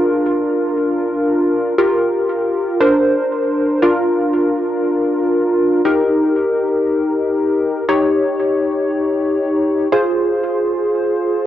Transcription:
0.00 1.75 D4 medium
0.00 1.75 F4 medium
0.00 1.75 A#4 medium
1.78 2.78 F4 medium
1.78 2.78 G4 medium
1.78 2.78 A#4 medium
2.80 3.80 D4 medium
2.80 3.80 A#4 medium
2.80 3.80 C5 medium
3.82 5.81 D4 medium
3.82 5.81 F4 medium
3.82 5.81 A#4 medium
5.85 7.85 D#4 medium
5.85 7.85 G4 medium
5.85 7.85 A#4 medium
7.89 9.88 D#4 medium
7.89 9.88 G4 medium
7.89 9.88 C#5 medium
9.92 11.46 F4 medium
9.92 11.46 G#4 medium
9.92 11.46 C5 medium

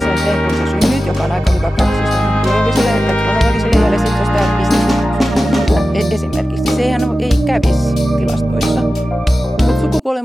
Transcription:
0.00 0.78 D#2 loud
0.00 0.78 D#3 medium
0.00 0.57 G3 medium
0.00 0.58 A#3 medium
0.00 0.58 C#4 medium
0.00 0.78 C#4 medium
0.00 0.58 D#4 medium
0.00 0.78 G4 medium
0.00 0.59 A#4 medium
0.00 0.81 A#4 medium
0.00 1.75 A#4 medium
0.00 3.71 D#5 medium
0.00 0.81 G5 medium
0.00 1.78 C#6 medium
0.17 ride soft
0.17 tambourine medium
0.49 snare soft
0.49 ride soft
0.80 1.43 G1 loud
0.80 1.75 G2 medium
0.80 0.87 F3 medium
0.80 1.54 A#3 medium
0.80 1.55 C#4 medium
0.80 1.55 D#4 medium
0.80 1.55 A#4 medium
0.80 3.71 G5 medium
0.80 snare loud
0.80 ride medium
0.80 tambourine medium
0.87 1.57 G3 medium
1.14 snare soft
1.14 ride soft
1.46 1.76 G1 medium
1.46 kick medium
1.46 ride soft
1.46 tambourine medium
1.77 3.37 G#1 loud
1.77 2.72 G#2 medium
1.77 2.51 G#3 medium
1.77 5.65 G#3 medium
1.77 2.51 C4 medium
1.77 2.73 C4 medium
1.77 2.52 D#4 medium
1.77 2.73 D#4 medium
1.77 2.40 G#4 loud
1.77 1.86 B4 medium
1.77 2.52 G5 medium
1.77 3.72 C6 medium
1.77 kick loud
1.77 ride medium
1.77 tambourine medium
1.87 2.56 C5 medium
2.11 ride soft
2.11 tambourine medium
2.44 2.77 C5 loud
2.44 snare soft
2.44 ride soft
2.75 3.48 G#3 medium
2.75 3.49 C4 medium
2.75 3.70 D#4 medium
2.75 3.49 D#4 medium
2.75 3.70 G4 medium
2.75 3.49 G4 medium
2.75 3.70 A#4 loud
2.75 2.83 B4 medium
2.75 snare loud
2.75 ride medium
2.75 tambourine medium
2.84 3.53 C5 medium
3.09 ride soft
3.41 3.71 A1 medium
3.41 kick medium
3.41 ride soft
3.41 tambourine medium
3.72 5.32 A#1 loud
3.72 4.67 A#2 medium
3.72 4.46 G#3 medium
3.72 4.46 A#3 medium
3.72 4.46 D4 medium
3.72 5.33 D4 medium
3.72 4.47 F4 medium
3.72 5.33 F4 medium
3.72 5.37 G#4 medium
3.72 4.47 A#4 medium
3.72 5.67 D5 medium
3.72 5.67 F5 medium
3.72 5.67 A#5 medium
3.72 kick loud
3.72 ride medium
3.72 tambourine medium
4.06 ride soft
4.06 tambourine medium
4.38 snare soft
4.38 ride soft
4.69 5.43 G#3 medium
4.69 5.44 A#3 medium
4.69 5.44 D4 medium
4.69 5.45 F4 medium
4.69 5.45 G#4 medium
4.69 snare medium
4.69 tambourine medium
4.88 snare medium
5.03 5.34 A#5 medium
5.20 snare medium
5.35 5.66 D2 medium
5.35 5.67 F5 medium
5.35 snare loud
5.35 tambourine medium
5.53 snare loud
5.66 6.30 D#2 medium
5.66 6.62 D#3 medium
5.66 6.12 F3 soft
5.66 6.12 G3 soft
5.66 6.41 A#3 medium
5.66 6.41 D#4 medium
5.66 6.42 G4 medium
5.66 5.76 C#5 medium
5.66 6.12 D5 soft
5.66 kick medium
5.66 closed hi-hat medium
5.66 tambourine soft
5.77 6.46 D5 medium
6.01 closed hi-hat soft
6.01 tambourine soft
6.33 6.63 C2 medium
6.33 7.27 D#4 medium
6.33 closed hi-hat medium
6.63 7.27 D2 medium
6.63 7.38 A#3 soft
6.63 7.39 D#4 soft
6.63 7.39 G4 soft
6.63 7.40 C5 medium
6.63 closed hi-hat medium
6.63 tambourine medium
6.68 cross-stick medium
6.99 closed hi-hat soft
7.30 7.61 B1 medium
7.30 7.61 D4 medium
7.30 kick medium
7.30 closed hi-hat medium
7.30 tambourine soft
7.63 8.25 C2 medium
7.63 8.58 C3 medium
7.63 8.61 D#3 soft
7.63 8.37 A#3 medium
7.63 8.61 A#3 soft
7.63 8.37 D#4 medium
7.63 8.38 G4 medium
7.63 8.38 C5 medium
7.63 9.56 D5 medium
7.63 kick medium
7.63 closed hi-hat medium
7.63 tambourine soft
7.96 closed hi-hat soft
7.96 tambourine soft
8.28 8.59 G#1 medium
8.28 cross-stick soft
8.28 closed hi-hat medium
8.60 9.23 A#1 medium
8.60 8.91 D#3 soft
8.60 9.34 A#3 medium
8.60 8.92 A#3 soft
8.60 9.35 D#4 medium
8.60 8.92 D#4 soft
8.60 8.95 G4 medium
8.60 8.95 A#4 medium
8.60 cross-stick loud
8.60 closed hi-hat medium
8.60 tambourine medium
8.95 cross-stick soft
8.95 closed hi-hat soft
9.11 9.27 C5 soft
9.11 9.26 F5 medium
9.27 9.57 B1 medium
9.27 9.43 A#4 medium
9.27 9.43 D#5 medium
9.27 kick medium
9.27 closed hi-hat medium
9.27 tambourine soft
9.44 9.75 G4 soft
9.44 9.67 C5 medium
9.57 9.99 C2 medium
9.57 9.99 C3 medium
9.57 9.99 G3 soft
9.57 9.99 A3 soft
9.57 9.99 A3 medium
9.57 9.99 D#4 medium
9.57 9.99 F4 medium
9.57 kick medium
9.57 closed hi-hat medium
9.57 tambourine soft
9.62 9.67 B4 medium
9.69 9.99 C5 medium
9.92 closed hi-hat soft
9.92 tambourine soft

